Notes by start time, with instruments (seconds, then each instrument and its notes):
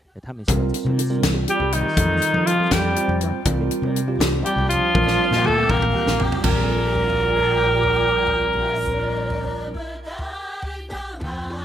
0.48 fretless electric bass C2, tine electric piano G3 C4 F4 A#4, kick, closed hi-hat, high conga, low conga
0.74 closed hi-hat
0.85 fretless electric bass C3, low conga
0.99 closed hi-hat, low conga
1.10 tine electric piano G3 C4 F4 A#4, low conga
1.22 fretless electric bass C2, snare, closed hi-hat, high conga, low conga
1.48 tine electric piano G3 C4 F4 G4, bass clarinet G3, alto saxophone G4, closed hi-hat
1.60 fretless electric bass C2, low conga
1.72 bass clarinet D#3, alto saxophone D#4, closed hi-hat
1.96 fretless electric bass F2, tine electric piano G3 C4 F4 A4, kick, closed hi-hat, high conga, low conga
2.22 closed hi-hat
2.34 fretless electric bass F3, low conga
2.47 bass clarinet F3, alto saxophone F4, closed hi-hat, low conga
2.59 tine electric piano G3 C4 F4 A4, low conga
2.71 fretless electric bass F2, bass clarinet G3, alto saxophone G4, kick, snare, closed hi-hat, high conga, low conga
2.96 tine electric piano G3 C4 F4 C5, closed hi-hat
3.08 fretless electric bass F2, low conga
3.21 closed hi-hat
3.45 fretless electric bass C2, tine electric piano G3 C4 F4 A#4, kick, closed hi-hat, high conga, low conga
3.71 closed hi-hat
3.82 fretless electric bass C3, low conga
3.96 closed hi-hat, low conga
4.08 tine electric piano G3 C4 F4 G4, low conga
4.19 fretless electric bass C2, snare, closed hi-hat, high conga, low conga
4.45 tine electric piano G3 C4 F4 G4, bass clarinet G3, alto saxophone G4, closed hi-hat
4.56 fretless electric bass C2, low conga
4.69 bass clarinet F3, alto saxophone F4, closed hi-hat
4.95 fretless electric bass A#1, tine electric piano G3 C4 F4 A#4, kick, high tom, high conga, low conga
5.08 snare
5.31 fretless electric bass A#2, snare, low conga
5.44 bass clarinet A3, alto saxophone A4, mid tom
5.58 tine electric piano G3 C4 F4 A#4, low conga
5.70 fretless electric bass A#1, bass clarinet A#3, alto saxophone A#4, kick, mid tom, high conga, low conga
5.82 mid tom, low conga
5.94 tine electric piano G3 C4 F4 G4, high conga
6.06 fretless electric bass A#1, snare, high conga
6.20 floor tom, low conga
6.32 floor tom, low conga
6.41 fretless electric bass A#1, bass clarinet A#2, tine electric piano G3 C4 F4, alto saxophone A#4, kick, floor tom, crash, high conga
6.45 tine electric piano A#4